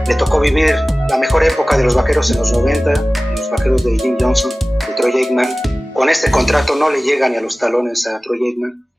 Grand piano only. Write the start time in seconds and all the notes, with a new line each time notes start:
Already playing: C#3 G#3 E4
2.28 A3
2.33 E4
2.39 C#5
5.64 C#3 G#3 E4
6.26 C#3 G#3 E4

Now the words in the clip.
Le tocó vivir la mejor época de los vaqueros en los 90, los vaqueros de Jim Johnson, de Troy Aikman. Con este contrato no le llega ni a los talones a Troy Aikman.